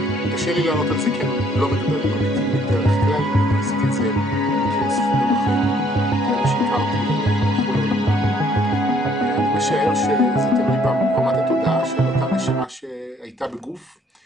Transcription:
Already playing: string machine G#3 C#4 F#4 B4 C#5
0.08 synth arpeggio sound G#2
0.25 synth arpeggio sound G#2
0.41 synth arpeggio sound G#2
0.58 synth arpeggio sound D#3
0.74 synth arpeggio sound G#2
0.90 synth arpeggio sound G#2
1.07 synth arpeggio sound B3
1.23 synth arpeggio sound C#3
1.39 synth arpeggio sound G#2
1.55 synth arpeggio sound G#2
1.72 synth arpeggio sound G#2
1.88 synth arpeggio sound D#3
2.04 synth arpeggio sound G#2
2.20 synth arpeggio sound G#2
2.37 synth arpeggio sound B3
2.53 synth arpeggio sound C#3
2.70 synth arpeggio sound G#2
2.85 synth arpeggio sound G#2, soft synth lead A#5
3.02 synth arpeggio sound G#2
3.18 synth arpeggio sound D#3, soft synth lead B5
3.35 synth arpeggio sound G#2
3.51 synth arpeggio sound G#2
3.67 synth arpeggio sound B3
3.83 synth arpeggio sound C#3
4.00 synth arpeggio sound B3, string machine G#4
4.16 synth arpeggio sound G#2, soft synth lead A#5
4.32 synth arpeggio sound G#2
4.49 synth arpeggio sound D#3
4.65 synth arpeggio sound G#2
4.81 synth arpeggio sound G#2, soft synth lead G#5
4.98 synth arpeggio sound B3
5.14 synth arpeggio sound C#3
5.30 synth arpeggio sound B3
5.46 synth arpeggio sound G#2, soft synth lead F#5
5.63 synth arpeggio sound G#2
5.79 synth arpeggio sound D#3
5.96 synth arpeggio sound G#2
6.12 synth arpeggio sound G#2, soft synth lead A#5
6.28 synth arpeggio sound B3
6.44 synth arpeggio sound C#3
6.61 synth arpeggio sound B3
6.77 synth arpeggio sound G#2
6.93 synth arpeggio sound G#2
7.09 synth arpeggio sound D#3
7.26 synth arpeggio sound G#2
7.42 synth arpeggio sound G#2
7.58 synth arpeggio sound B3
7.75 synth arpeggio sound C#3
7.91 synth arpeggio sound B3
8.07 synth arpeggio sound G#2, soft synth lead F#5
8.24 synth arpeggio sound G#2
8.40 synth arpeggio sound D#3, soft synth lead G#5
8.56 synth arpeggio sound G#2
8.72 synth arpeggio sound G#2, soft synth lead F#5
8.89 synth arpeggio sound B3
9.05 synth arpeggio sound C#3
9.21 synth arpeggio sound B3
9.38 synth arpeggio sound G#2, soft synth lead G#5
9.54 synth arpeggio sound G#2
9.70 synth arpeggio sound D#3
9.87 synth arpeggio sound G#2
10.03 synth arpeggio sound G#2, soft synth lead F#5
10.19 synth arpeggio sound B3
10.36 synth arpeggio sound C#3, soft synth lead E5
10.52 synth arpeggio sound B3
10.68 synth arpeggio sound C3, string machine C4
10.85 synth arpeggio sound C3
10.95 string machine E5
11.01 synth arpeggio sound G3
11.12 string machine E4
11.17 synth arpeggio sound C3
11.34 synth arpeggio sound C3
11.44 string machine G4
11.50 synth arpeggio sound E4
11.66 synth arpeggio sound E3
11.83 synth arpeggio sound E4, string machine A#4
11.99 synth arpeggio sound C3
12.15 synth arpeggio sound C3
12.31 synth arpeggio sound G3
12.48 synth arpeggio sound C3

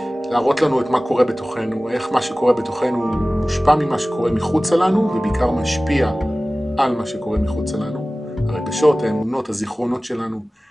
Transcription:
Already playing: vibraphone G5
0.00 vibraphone C4 G4
0.06 vibraphone A#4 D5
0.14 vibraphone D#5
1.98 vibraphone A#4 G5
2.37 vibraphone D5 A#5
2.61 vibraphone A#4 G5
2.76 vibraphone D5 A#5
3.00 vibraphone D6
3.07 vibraphone F3 F4
3.13 upright bass F1, ambient pad F3 C4 D#4 A4, vibraphone G4
3.18 vibraphone A4 D#5
4.28 upright bass F1
4.68 vibraphone A4 F5
4.92 vibraphone C5 A5
5.06 vibraphone D#5 C6
5.29 upright bass C2, vibraphone C5 A5
5.41 upright bass D#2, vibraphone D#4 A#4 C#5
5.47 vibraphone F5 G5
6.14 vibraphone F#4
6.20 upright bass D2, ambient pad D3 A3 C4 F#4, vibraphone C5
6.29 vibraphone D5
7.36 upright bass D2
8.37 upright bass A1
8.53 vibraphone C5 A5
8.77 vibraphone A4 F#5
8.91 vibraphone F#4 D5
9.15 vibraphone C5

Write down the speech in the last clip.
להראות לנו את מה קורה בתוכנו, איך מה שקורה בתוכנו מושפע ממה שקורה מחוצה לנו, ובעיקר משפיע על מה שקורה מחוצה לנו, הרגשות, האמונות, הזיכרונות שלנו,